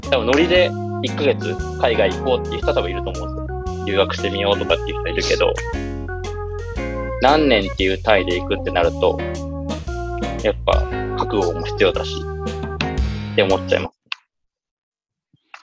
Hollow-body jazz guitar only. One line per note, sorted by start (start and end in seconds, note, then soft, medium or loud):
0.39 0.54 F#3 medium
0.39 0.54 A#3 medium
0.39 0.55 C4 medium
1.08 1.86 F#3 soft
1.08 1.87 A#3 soft
1.08 1.87 C4 medium
1.94 2.59 F#3 medium
1.94 2.60 A#3 medium
1.94 2.60 C4 medium
4.54 4.69 G#3 soft
4.54 4.69 C#4 soft
4.54 4.69 F4 medium
5.73 6.04 G#3 medium
5.73 6.04 C#4 medium
5.73 6.05 F4 medium
6.77 7.07 G#3 medium
6.77 7.08 C#4 medium
6.77 7.08 F4 medium
7.28 7.59 G#3 soft
7.28 7.59 C#4 medium
7.28 7.59 F4 medium
9.18 9.34 D#3 medium
9.18 9.34 G3 medium
9.18 9.34 C#4 medium
9.18 9.34 F4 medium
10.22 10.38 D#3 medium
10.22 10.38 G3 medium
10.22 10.38 C#4 medium
10.22 10.38 F4 medium
10.91 11.22 G#3 medium
10.91 11.22 C4 soft
10.91 11.23 F#4 medium
10.91 11.23 A#4 medium
12.82 12.97 G#3 medium
12.82 12.97 C4 medium
12.82 12.97 F#4 medium
12.82 12.97 A#4 medium